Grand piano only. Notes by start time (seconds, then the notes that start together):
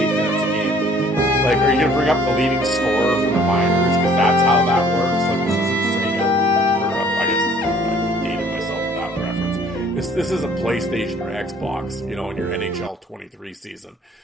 Already playing: G#2 D#3 G#3 C4 G#4 C5
0.11 C5
0.28 C6
0.47 C5
0.64 C4
0.82 G#3
0.99 D#3
1.17 C2
1.35 C3
1.53 G#3
1.71 C4
1.89 C5
2.07 G#4
2.26 C5
2.44 C6
2.63 C5
2.81 C4
2.99 G#3
3.16 C3
3.34 F2
3.52 C3
3.69 A3
3.87 C4
4.05 C5
4.23 A4
4.41 C5
4.59 C6
4.76 C5
4.95 C4
5.12 A3
5.30 C3
5.47 G2
5.66 G3
5.84 A#3
6.02 E4
6.21 A#4
6.38 E4
6.56 E5
6.74 A#5
6.92 E5
7.09 A#4
7.28 E4
7.46 A#3
7.64 A1
7.83 A2
8.02 A3
8.20 C4
8.38 C5
8.59 A4
8.78 C5
8.97 C6
9.16 A#1
9.36 F2
9.55 F3
9.76 F4
9.97 C2
10.18 G2
10.39 F3
10.60 F4
10.80 G4
11.00 F4
11.21 F5
11.41 G5
11.62 C2
11.81 G2
12.01 G3
12.20 E4
12.37 F2 F3 F4 A4